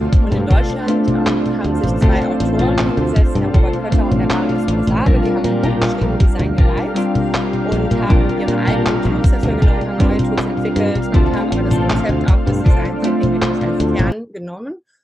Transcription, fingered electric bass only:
0, 0, Header, 1, 2, 480
1, 0, Start_track
1, 0, Tempo, 759494
1, 1280, Time_signature, 4, 2, 24, 8
1, 8925, End_track
2, 0, Start_track
2, 0, Title_t, "Fingered electric bass"
2, 0, Program_c, 0, 33
2, 198, Note_on_c, 0, 43, 90
2, 280, Note_off_c, 0, 43, 0
2, 1039, Note_on_c, 0, 38, 84
2, 1121, Note_off_c, 0, 38, 0
2, 1159, Note_on_c, 0, 33, 86
2, 1241, Note_off_c, 0, 33, 0
2, 1279, Note_on_c, 0, 38, 99
2, 1361, Note_off_c, 0, 38, 0
2, 1518, Note_on_c, 0, 33, 84
2, 1817, Note_off_c, 0, 33, 0
2, 1878, Note_on_c, 0, 38, 102
2, 1960, Note_off_c, 0, 38, 0
2, 2119, Note_on_c, 0, 43, 86
2, 2200, Note_off_c, 0, 43, 0
2, 2601, Note_on_c, 0, 33, 84
2, 2681, Note_off_c, 0, 33, 0
2, 2958, Note_on_c, 0, 33, 81
2, 3041, Note_off_c, 0, 33, 0
2, 3080, Note_on_c, 0, 33, 96
2, 3161, Note_off_c, 0, 33, 0
2, 3200, Note_on_c, 0, 34, 101
2, 3282, Note_off_c, 0, 34, 0
2, 3439, Note_on_c, 0, 46, 86
2, 3738, Note_off_c, 0, 46, 0
2, 3800, Note_on_c, 0, 34, 105
2, 3881, Note_off_c, 0, 34, 0
2, 4039, Note_on_c, 0, 38, 89
2, 4120, Note_off_c, 0, 38, 0
2, 4879, Note_on_c, 0, 34, 82
2, 4961, Note_off_c, 0, 34, 0
2, 5000, Note_on_c, 0, 46, 88
2, 5081, Note_off_c, 0, 46, 0
2, 5121, Note_on_c, 0, 34, 97
2, 5202, Note_off_c, 0, 34, 0
2, 5357, Note_on_c, 0, 46, 86
2, 5657, Note_off_c, 0, 46, 0
2, 5720, Note_on_c, 0, 34, 105
2, 5801, Note_off_c, 0, 34, 0
2, 5960, Note_on_c, 0, 38, 89
2, 6041, Note_off_c, 0, 38, 0
2, 6321, Note_on_c, 0, 43, 105
2, 6402, Note_off_c, 0, 43, 0
2, 6800, Note_on_c, 0, 43, 88
2, 6882, Note_off_c, 0, 43, 0
2, 7041, Note_on_c, 0, 38, 102
2, 7122, Note_off_c, 0, 38, 0
2, 7279, Note_on_c, 0, 33, 88
2, 7578, Note_off_c, 0, 33, 0
2, 7641, Note_on_c, 0, 38, 104
2, 7721, Note_off_c, 0, 38, 0
2, 7880, Note_on_c, 0, 43, 88
2, 7961, Note_off_c, 0, 43, 0
2, 8721, Note_on_c, 0, 38, 83
2, 8802, Note_off_c, 0, 38, 0
2, 8840, Note_on_c, 0, 33, 87
2, 8921, Note_off_c, 0, 33, 0
2, 8925, End_track
0, 0, End_of_file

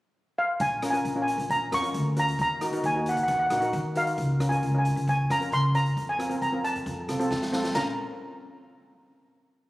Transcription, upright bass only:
0, 0, Header, 1, 2, 480
1, 0, Start_track
1, 0, Key_signature, -5, "minor"
1, 0, Tempo, 446429
1, 647, Time_signature, 4, 2, 24, 8
1, 10419, End_track
2, 0, Start_track
2, 0, Title_t, "Upright bass"
2, 0, Program_c, 0, 32
2, 646, Note_on_c, 0, 34, 76
2, 1075, Note_off_c, 0, 34, 0
2, 1129, Note_on_c, 0, 34, 71
2, 1451, Note_off_c, 0, 34, 0
2, 1482, Note_on_c, 0, 34, 75
2, 1807, Note_off_c, 0, 34, 0
2, 1849, Note_on_c, 0, 41, 84
2, 2064, Note_off_c, 0, 41, 0
2, 2090, Note_on_c, 0, 38, 90
2, 2519, Note_off_c, 0, 38, 0
2, 2569, Note_on_c, 0, 39, 82
2, 2999, Note_off_c, 0, 39, 0
2, 3052, Note_on_c, 0, 39, 83
2, 3375, Note_off_c, 0, 39, 0
2, 3412, Note_on_c, 0, 39, 68
2, 3734, Note_off_c, 0, 39, 0
2, 3766, Note_on_c, 0, 34, 91
2, 3985, Note_off_c, 0, 34, 0
2, 4013, Note_on_c, 0, 51, 101
2, 4443, Note_off_c, 0, 51, 0
2, 4490, Note_on_c, 0, 37, 80
2, 4921, Note_off_c, 0, 37, 0
2, 4974, Note_on_c, 0, 37, 76
2, 5297, Note_off_c, 0, 37, 0
2, 5334, Note_on_c, 0, 37, 80
2, 5657, Note_off_c, 0, 37, 0
2, 5698, Note_on_c, 0, 41, 95
2, 5912, Note_off_c, 0, 41, 0
2, 5936, Note_on_c, 0, 49, 95
2, 6364, Note_off_c, 0, 49, 0
2, 6419, Note_on_c, 0, 41, 80
2, 6846, Note_off_c, 0, 41, 0
2, 6900, Note_on_c, 0, 41, 73
2, 7220, Note_off_c, 0, 41, 0
2, 7262, Note_on_c, 0, 41, 68
2, 7366, Note_off_c, 0, 41, 0
2, 7377, Note_on_c, 0, 41, 95
2, 7590, Note_off_c, 0, 41, 0
2, 7615, Note_on_c, 0, 36, 83
2, 7828, Note_off_c, 0, 36, 0
2, 7857, Note_on_c, 0, 41, 89
2, 8282, Note_off_c, 0, 41, 0
2, 8330, Note_on_c, 0, 34, 84
2, 8554, Note_off_c, 0, 34, 0
2, 10419, End_track
0, 0, End_of_file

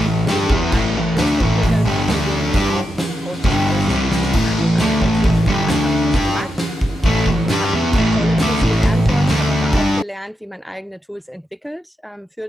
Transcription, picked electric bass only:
0, 0, Header, 1, 2, 480
1, 0, Start_track
1, 0, Tempo, 450450
1, 780, Time_signature, 4, 2, 24, 8
1, 10682, End_track
2, 0, Start_track
2, 0, Title_t, "Picked electric bass"
2, 0, Program_c, 0, 34
2, 44, Note_on_c, 0, 33, 78
2, 274, Note_off_c, 0, 33, 0
2, 288, Note_on_c, 0, 43, 91
2, 517, Note_off_c, 0, 43, 0
2, 527, Note_on_c, 0, 40, 103
2, 756, Note_off_c, 0, 40, 0
2, 778, Note_on_c, 0, 33, 115
2, 1003, Note_off_c, 0, 33, 0
2, 1038, Note_on_c, 0, 33, 91
2, 1254, Note_off_c, 0, 33, 0
2, 1269, Note_on_c, 0, 38, 99
2, 1490, Note_off_c, 0, 38, 0
2, 1501, Note_on_c, 0, 33, 99
2, 1726, Note_off_c, 0, 33, 0
2, 1743, Note_on_c, 0, 33, 89
2, 1963, Note_off_c, 0, 33, 0
2, 1969, Note_on_c, 0, 31, 101
2, 2201, Note_off_c, 0, 31, 0
2, 2224, Note_on_c, 0, 38, 103
2, 2673, Note_off_c, 0, 38, 0
2, 2704, Note_on_c, 0, 43, 103
2, 2930, Note_off_c, 0, 43, 0
2, 3671, Note_on_c, 0, 31, 103
2, 4118, Note_off_c, 0, 31, 0
2, 4136, Note_on_c, 0, 36, 95
2, 4591, Note_off_c, 0, 36, 0
2, 4626, Note_on_c, 0, 33, 101
2, 4853, Note_off_c, 0, 33, 0
2, 4867, Note_on_c, 0, 33, 87
2, 5093, Note_off_c, 0, 33, 0
2, 5119, Note_on_c, 0, 38, 96
2, 5337, Note_off_c, 0, 38, 0
2, 5343, Note_on_c, 0, 33, 95
2, 5571, Note_off_c, 0, 33, 0
2, 5591, Note_on_c, 0, 33, 86
2, 5816, Note_off_c, 0, 33, 0
2, 5828, Note_on_c, 0, 31, 96
2, 6054, Note_off_c, 0, 31, 0
2, 6066, Note_on_c, 0, 38, 94
2, 6516, Note_off_c, 0, 38, 0
2, 6536, Note_on_c, 0, 43, 105
2, 6768, Note_off_c, 0, 43, 0
2, 7491, Note_on_c, 0, 33, 95
2, 7724, Note_off_c, 0, 33, 0
2, 7745, Note_on_c, 0, 33, 82
2, 7971, Note_off_c, 0, 33, 0
2, 7990, Note_on_c, 0, 43, 83
2, 8214, Note_off_c, 0, 43, 0
2, 8238, Note_on_c, 0, 40, 99
2, 8450, Note_off_c, 0, 40, 0
2, 8456, Note_on_c, 0, 33, 110
2, 8685, Note_off_c, 0, 33, 0
2, 8722, Note_on_c, 0, 33, 98
2, 8938, Note_off_c, 0, 33, 0
2, 8945, Note_on_c, 0, 38, 91
2, 9169, Note_off_c, 0, 38, 0
2, 9177, Note_on_c, 0, 33, 99
2, 9404, Note_off_c, 0, 33, 0
2, 9413, Note_on_c, 0, 33, 88
2, 9642, Note_off_c, 0, 33, 0
2, 9657, Note_on_c, 0, 31, 103
2, 9883, Note_off_c, 0, 31, 0
2, 9896, Note_on_c, 0, 38, 94
2, 10344, Note_off_c, 0, 38, 0
2, 10365, Note_on_c, 0, 43, 110
2, 10595, Note_off_c, 0, 43, 0
2, 10682, End_track
0, 0, End_of_file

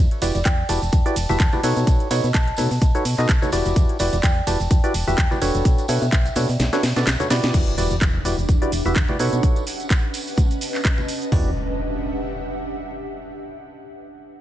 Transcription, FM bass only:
0, 0, Header, 1, 2, 480
1, 0, Start_track
1, 0, Tempo, 472441
1, 1902, Time_signature, 4, 2, 24, 8
1, 14635, End_track
2, 0, Start_track
2, 0, Title_t, "FM bass"
2, 0, Program_c, 0, 39
2, 221, Note_on_c, 0, 28, 94
2, 320, Note_off_c, 0, 28, 0
2, 355, Note_on_c, 0, 28, 93
2, 434, Note_off_c, 0, 28, 0
2, 461, Note_on_c, 0, 40, 101
2, 646, Note_off_c, 0, 40, 0
2, 701, Note_on_c, 0, 28, 101
2, 800, Note_off_c, 0, 28, 0
2, 834, Note_on_c, 0, 28, 86
2, 913, Note_off_c, 0, 28, 0
2, 942, Note_on_c, 0, 40, 85
2, 1040, Note_off_c, 0, 40, 0
2, 1180, Note_on_c, 0, 28, 96
2, 1280, Note_off_c, 0, 28, 0
2, 1315, Note_on_c, 0, 28, 90
2, 1394, Note_off_c, 0, 28, 0
2, 1421, Note_on_c, 0, 40, 102
2, 1520, Note_off_c, 0, 40, 0
2, 1660, Note_on_c, 0, 47, 90
2, 1760, Note_off_c, 0, 47, 0
2, 1794, Note_on_c, 0, 47, 96
2, 1873, Note_off_c, 0, 47, 0
2, 1901, Note_on_c, 0, 35, 101
2, 2000, Note_off_c, 0, 35, 0
2, 2140, Note_on_c, 0, 47, 94
2, 2239, Note_off_c, 0, 47, 0
2, 2274, Note_on_c, 0, 47, 95
2, 2353, Note_off_c, 0, 47, 0
2, 2381, Note_on_c, 0, 35, 103
2, 2566, Note_off_c, 0, 35, 0
2, 2619, Note_on_c, 0, 47, 102
2, 2719, Note_off_c, 0, 47, 0
2, 2754, Note_on_c, 0, 47, 87
2, 2833, Note_off_c, 0, 47, 0
2, 2861, Note_on_c, 0, 35, 85
2, 2960, Note_off_c, 0, 35, 0
2, 3100, Note_on_c, 0, 47, 96
2, 3199, Note_off_c, 0, 47, 0
2, 3234, Note_on_c, 0, 47, 90
2, 3313, Note_off_c, 0, 47, 0
2, 3342, Note_on_c, 0, 35, 100
2, 3440, Note_off_c, 0, 35, 0
2, 3582, Note_on_c, 0, 28, 88
2, 3680, Note_off_c, 0, 28, 0
2, 3715, Note_on_c, 0, 28, 93
2, 3794, Note_off_c, 0, 28, 0
2, 3821, Note_on_c, 0, 40, 97
2, 3920, Note_off_c, 0, 40, 0
2, 4061, Note_on_c, 0, 28, 94
2, 4160, Note_off_c, 0, 28, 0
2, 4193, Note_on_c, 0, 28, 95
2, 4273, Note_off_c, 0, 28, 0
2, 4302, Note_on_c, 0, 40, 104
2, 4486, Note_off_c, 0, 40, 0
2, 4541, Note_on_c, 0, 28, 103
2, 4640, Note_off_c, 0, 28, 0
2, 4674, Note_on_c, 0, 28, 86
2, 4753, Note_off_c, 0, 28, 0
2, 4782, Note_on_c, 0, 40, 84
2, 4880, Note_off_c, 0, 40, 0
2, 5021, Note_on_c, 0, 28, 93
2, 5120, Note_off_c, 0, 28, 0
2, 5154, Note_on_c, 0, 28, 89
2, 5233, Note_off_c, 0, 28, 0
2, 5262, Note_on_c, 0, 40, 103
2, 5361, Note_off_c, 0, 40, 0
2, 5501, Note_on_c, 0, 28, 90
2, 5600, Note_off_c, 0, 28, 0
2, 5634, Note_on_c, 0, 28, 97
2, 5713, Note_off_c, 0, 28, 0
2, 5742, Note_on_c, 0, 35, 97
2, 5841, Note_off_c, 0, 35, 0
2, 5980, Note_on_c, 0, 47, 97
2, 6080, Note_off_c, 0, 47, 0
2, 6114, Note_on_c, 0, 47, 93
2, 6193, Note_off_c, 0, 47, 0
2, 6222, Note_on_c, 0, 35, 102
2, 6406, Note_off_c, 0, 35, 0
2, 6462, Note_on_c, 0, 47, 101
2, 6560, Note_off_c, 0, 47, 0
2, 6595, Note_on_c, 0, 47, 87
2, 6674, Note_off_c, 0, 47, 0
2, 6701, Note_on_c, 0, 35, 87
2, 6800, Note_off_c, 0, 35, 0
2, 6941, Note_on_c, 0, 47, 95
2, 7040, Note_off_c, 0, 47, 0
2, 7075, Note_on_c, 0, 47, 90
2, 7154, Note_off_c, 0, 47, 0
2, 7182, Note_on_c, 0, 35, 93
2, 7280, Note_off_c, 0, 35, 0
2, 7421, Note_on_c, 0, 47, 94
2, 7520, Note_off_c, 0, 47, 0
2, 7554, Note_on_c, 0, 47, 83
2, 7633, Note_off_c, 0, 47, 0
2, 7662, Note_on_c, 0, 40, 97
2, 7761, Note_off_c, 0, 40, 0
2, 7901, Note_on_c, 0, 28, 90
2, 8000, Note_off_c, 0, 28, 0
2, 8034, Note_on_c, 0, 28, 91
2, 8113, Note_off_c, 0, 28, 0
2, 8142, Note_on_c, 0, 40, 101
2, 8326, Note_off_c, 0, 40, 0
2, 8380, Note_on_c, 0, 28, 97
2, 8480, Note_off_c, 0, 28, 0
2, 8515, Note_on_c, 0, 28, 84
2, 8594, Note_off_c, 0, 28, 0
2, 8622, Note_on_c, 0, 40, 84
2, 8720, Note_off_c, 0, 40, 0
2, 8861, Note_on_c, 0, 28, 93
2, 8960, Note_off_c, 0, 28, 0
2, 8995, Note_on_c, 0, 28, 89
2, 9074, Note_off_c, 0, 28, 0
2, 9102, Note_on_c, 0, 40, 101
2, 9201, Note_off_c, 0, 40, 0
2, 9342, Note_on_c, 0, 47, 90
2, 9440, Note_off_c, 0, 47, 0
2, 9475, Note_on_c, 0, 47, 92
2, 9554, Note_off_c, 0, 47, 0
2, 11501, Note_on_c, 0, 40, 95
2, 11725, Note_off_c, 0, 40, 0
2, 14635, End_track
0, 0, End_of_file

